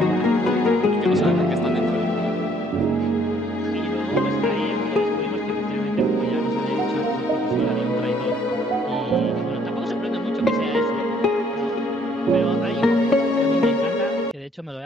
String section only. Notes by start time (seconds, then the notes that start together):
Already playing: F#3 D#4 G#4
1.16 F3 A3 B3 G4 E5
2.77 G#3 A#3 D#4 G#4
5.99 C4 D#4 A#4
7.55 A3 C#4 B4
9.11 A#3 G#4
12.26 C#5